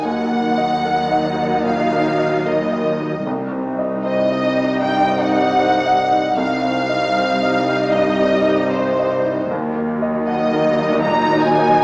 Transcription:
Already playing: D#4
0.02 D#2 F#3 D#4 F#5
0.32 A#3
0.58 D#5
0.85 A#4
1.11 D#5
1.38 D#4
1.64 A#2 F5
1.93 A#3
2.19 D#5
2.46 A#4 D#5
2.73 D#5
3.00 D#4
3.24 C2 G3 D#4
3.52 C4
3.79 D#5
4.03 C5 D#5
4.32 D#5
4.57 D#4
4.82 G2 G5
5.07 C4
5.19 F#5
5.32 D#5
5.59 C5
5.86 D#5
6.11 D#4
6.36 C2 G3 D#4 F5
6.64 C4
6.89 D#5
7.17 C5
7.43 D#5
7.69 D#4
7.91 G2 D#5
8.20 C4
8.47 D#5
8.72 C5
8.99 D#5
9.25 D#4
9.49 D#2 F#3 D#4
9.76 A#3
10.02 D#5
10.26 D#5 F#5
10.53 A#4
10.79 D#5
11.04 A#2 A#5
11.31 A#3
11.43 G#5
11.59 D#5

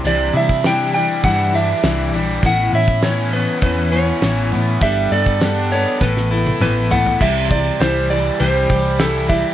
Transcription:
0.04 C2 C3 E3 G3 D4 E4 D5, open hi-hat
0.34 C3 G3 D4 E4 E5
0.49 kick
0.64 C3 E3 G3 D4 E4 G5, snare, open hi-hat
0.94 G3 D4 E4 G5
1.23 G2 E3 G3 D4 E4 F#5, kick, open hi-hat
1.53 G3 D4 E4 E5
1.83 C2 C3 E3 G3 D4 E4, snare, open hi-hat
2.13 A#1 G3 D4 E4
2.43 A1 A2 E3 B3 C#4 E4 F#5, kick, open hi-hat
2.73 A2 B3 C#4 E4 E5
2.88 kick
3.02 A2 E3 B3 C#4 E4 C#5, snare, open hi-hat
3.33 B3 C#4 E4 B4
3.62 E2 E3 B3 C#4 B4, kick, open hi-hat
3.66 E4
3.92 B3 C#4 E4 C#5
4.22 A1 A2 E3 B3 C#4 E4, snare, open hi-hat
4.52 A2 B3 C#4 E4
4.81 G1 G3 B3 D4 A4 E5, kick, open hi-hat
5.12 G2 B3 D4 A4 D5
5.26 kick
5.41 G3 B3 D4 A4, snare, open hi-hat
5.72 B3 D4 A4 C#5
6.01 A1 A2 E3 B3 E4 A4 B4, kick, snare
6.17 snare
6.32 B3 E4 A4
6.47 high tom
6.60 A1 A2 E3 B3 E4 A4 B4, mid tom
6.91 A2 B3 E4 A4 F#5, floor tom
7.06 floor tom
7.20 C2 C3 E3 G3 E4 G4 E5, kick, crash
7.50 G3 E4 G4 D5, kick
7.80 C2 E3 G3 E4 G4 C5, snare, open hi-hat
8.10 E3 G3 E4 G4 D5
8.39 C2 C3 E3 G3 E4 G4 C5, open hi-hat
8.69 C2 G3 E4 G4, kick
8.99 E3 G3 E4 G4 A4, snare, open hi-hat
9.28 E3 G3 E4 G4 E5, kick

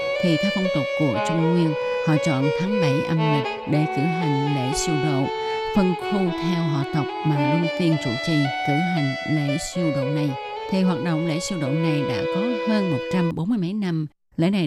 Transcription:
Already playing: C#5
0.15 D5
0.65 C#5
1.15 G#3
1.40 A#4
1.66 B4
2.17 C#5
2.42 A#4
2.68 B4
3.19 A3
3.45 G#4
3.69 F#4
4.21 A4
4.47 G#4
4.72 F#4
5.24 A4
5.75 G#4
6.01 F#4
6.28 E4
6.82 F#4
7.09 G#4
7.36 D4
7.65 D5
7.92 E5
8.44 F#5
8.97 E5
9.48 D5
9.74 C#5
10.02 B4
10.29 G#4
10.56 A4
10.82 B4
11.10 C#5
11.66 E4 B4

